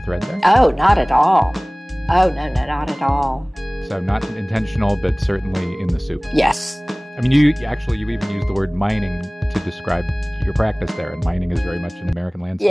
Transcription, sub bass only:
Already playing: G#1
0.56 F#1
0.89 F1
1.89 G#1
3.23 F#1
3.56 F1
4.56 G#1
5.89 F#1
6.23 F1
7.23 G#1
8.56 F#1
8.90 F1
9.90 G#1
11.22 F#1

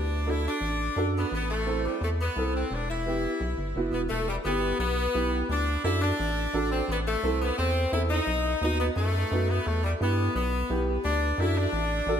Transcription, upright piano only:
0.26 D4 F#4 A4
0.97 D4 F#4 A4
1.66 C4 E4 A4
2.37 C4 E4 A4
3.06 B3 E4 G4
3.76 B3 E4 F#4
4.46 B3 E4 G4
5.14 B3 E4 G4
5.84 D4 F#4 A4
6.53 D4 F#4 A4
7.23 C4 E4 A4
7.93 C4 E4 A4
8.62 B3 D#4 F#4
9.32 B3 D#4 F#4
10.00 B3 E4 G4
10.70 B3 E4 G4
11.40 D4 F#4 A4
12.08 D4 F#4 A4

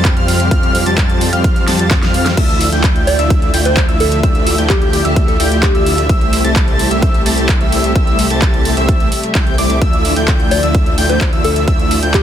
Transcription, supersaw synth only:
Already playing: G3 C4 F4 C5 A5
0.16 G3 C4 F4 C5 F5
0.51 G3 C4 F4 C5 F5
0.86 G3 C4 F4 C5 A5
1.33 G3 C4 F4 C5 F5
1.68 G3 C4 F4 C5 A5
2.03 G3 C4 F4 C5 F5
2.37 A3 E4 F4 D5 E5
2.72 A3 E4 F4 D5 G5
3.19 A3 E4 F4 D5 E5
3.54 A3 E4 F4 D5 G5
3.89 A3 E4 F4 D5 E5
4.23 A3 E4 F4 D5 E5
4.58 A3 E4 F4 D5 G5
5.05 A3 E4 F4 D5 E5
5.40 A3 E4 F4 D5 G5
5.75 A3 E4 F4 D5 E5
6.09 A3 E4 G4 C5 E5
6.44 A3 E4 G4 C5 A5
6.91 A3 E4 G4 C5 E5
7.26 A3 E4 G4 C5 A5
7.61 A3 E4 G4 C5 E5
7.95 A3 E4 G4 C5 E5
8.30 A3 E4 G4 C5 A5
8.77 A3 E4 G4 C5 E5
9.35 A3 E4 G4 C5 G5
9.58 A3 E4 G4 C5 D5
9.81 A3 E4 F4 D5 E5
10.16 A3 E4 F4 D5 G5
10.63 A3 E4 F4 D5 E5
10.98 A3 E4 F4 D5 G5
11.33 A3 E4 F4 D5 E5
11.68 A3 E4 F4 D5 E5
12.02 A3 E4 F4 D5 G5

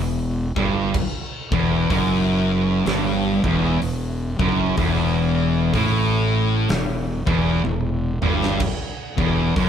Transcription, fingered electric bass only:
Already playing: E1
0.56 G1
1.51 E1
1.90 F#1
2.86 G1
3.44 E1
3.82 E1
4.39 F#1
4.77 E1
5.74 A1
6.69 E1
7.26 E1
7.65 E1
8.23 G1
9.18 E1
9.56 F#1

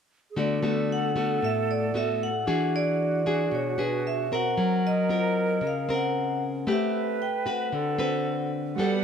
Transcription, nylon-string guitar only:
0.36 D3 A3 B3 F#4
0.63 A3 B3 F#4
1.16 A3 B3 F#4
1.42 A2
1.94 A3 B3 F#4
2.47 E3 D4 F#4 G#4
3.26 D4 F#4 G#4
3.51 B2
3.78 D4 F#4 G#4
4.32 C4 A#4
4.57 F#3
5.09 C4 F4 A#4
5.61 C#3
5.89 C4 A#4
6.67 A3 C4 G4 B4
7.46 C4 F#4 B4
7.72 D3
7.98 C4 F#4 B4
8.78 G3 B3 F#4 A4

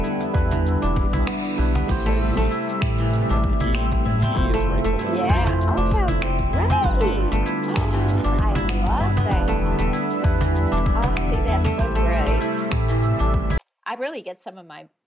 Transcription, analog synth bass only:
0.35 E2
0.83 E1
1.14 B1
1.59 B1
1.89 A1
2.37 A1
2.82 A2
3.30 A1
3.61 A1
4.06 A2
4.37 F1
4.84 F1
5.29 F2
5.77 F1
6.08 F1
6.53 F2
6.84 G1
7.32 G1
7.77 G2
8.25 G1
8.55 G1
9.00 G2
9.31 E1
9.79 E1
10.24 E2
10.72 E1
11.02 E1
11.47 E2
11.79 A1
12.27 A1
12.72 A2
13.20 A1
13.51 A1

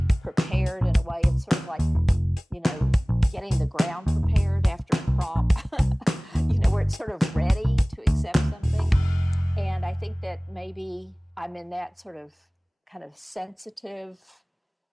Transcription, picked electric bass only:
0.25 muted picked electric bass stroke
0.53 C2
0.81 A#1
1.10 muted picked electric bass stroke
1.24 C2
1.79 D#2
1.95 E1
2.09 F1
2.52 muted picked electric bass stroke
2.81 C2
3.09 A#1
3.37 muted picked electric bass stroke
3.51 C2
4.07 D#2
4.23 E1
4.36 F1
4.79 muted picked electric bass stroke
5.08 C2
5.36 A#1
5.65 muted picked electric bass stroke
5.79 C2
6.35 D#2
6.50 F#1
6.64 G1
7.08 muted picked electric bass stroke
7.36 D2
7.65 C2
7.93 muted picked electric bass stroke
8.07 D2
8.35 D2
8.63 D#1
8.78 E1
8.92 F1

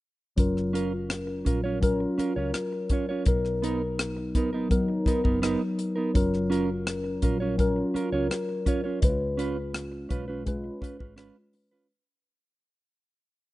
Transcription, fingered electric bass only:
0.38 F#1
1.46 A#1
2.18 muted fingered electric bass stroke
2.36 C#2
3.27 B1
4.35 A#1
5.06 muted fingered electric bass stroke
5.25 F#1
6.15 F#1
7.23 A#1
7.95 muted fingered electric bass stroke
8.12 C#2
9.03 C#2
10.11 B1
10.82 muted fingered electric bass stroke
11.00 G#1

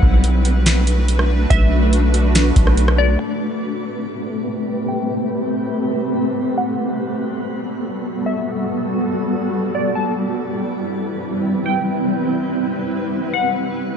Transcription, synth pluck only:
Already playing: F#5
1.50 E5
2.98 D5
3.19 A5
4.88 G5
6.58 F#5
8.26 E5
9.75 D5
9.95 A5
11.66 G5
13.34 F#5

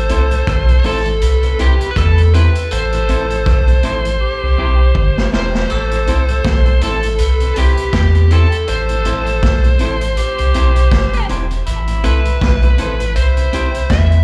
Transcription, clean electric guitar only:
0.10 C4 E4 A4 C5
0.69 muted clean electric guitar stroke
0.84 C4 E4 A4 C5
1.44 muted clean electric guitar stroke
1.59 C4 E4 G4 C5
2.34 C4 E4 G4 C5
3.09 C4 E4 A4 C5
3.84 C4 E4 A4 C5
4.58 C4 E4 G4 C5
5.33 C4 E4 G4 C5
6.08 C4 E4 A4 C5
6.67 muted clean electric guitar stroke
6.83 C4 E4 A4 C5
7.42 muted clean electric guitar stroke
7.58 C4 E4 G4 C5
8.31 C4 E4 G4 C5
9.06 C4 E4 A4 C5
9.79 C4 E4 A4 C5
10.55 C4 E4 G4 C5
11.29 C4 E4 G4 C5
12.04 C4 E4 A4 C5
12.63 muted clean electric guitar stroke
12.78 C4 E4 A4 C5
13.37 muted clean electric guitar stroke
13.53 C4 E4 G4 C5

